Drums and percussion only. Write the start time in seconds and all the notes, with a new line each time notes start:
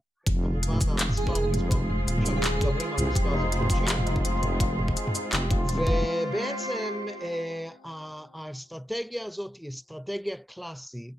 0.26 kick, closed hi-hat
0.63 closed hi-hat
0.73 mid tom
0.81 kick, closed hi-hat, shaker
0.99 clap, closed hi-hat, shaker
1.09 mid tom
1.17 closed hi-hat
1.27 kick
1.35 closed hi-hat
1.54 closed hi-hat, mid tom
1.71 kick, closed hi-hat
1.90 mid tom
2.08 closed hi-hat, shaker
2.18 mid tom
2.26 closed hi-hat, shaker
2.44 clap, closed hi-hat
2.61 kick, closed hi-hat, mid tom
2.80 closed hi-hat
2.98 closed hi-hat, mid tom, shaker
3.15 kick, closed hi-hat
3.52 closed hi-hat
3.62 mid tom
3.70 kick, closed hi-hat, shaker
3.88 clap, closed hi-hat, shaker
3.99 mid tom
4.07 closed hi-hat
4.16 kick
4.25 closed hi-hat
4.43 closed hi-hat, mid tom
4.60 kick, closed hi-hat
4.79 mid tom
4.88 kick
4.97 closed hi-hat, shaker
5.07 mid tom
5.15 closed hi-hat, shaker
5.33 clap, closed hi-hat
5.51 kick, closed hi-hat, mid tom
5.69 closed hi-hat
5.87 kick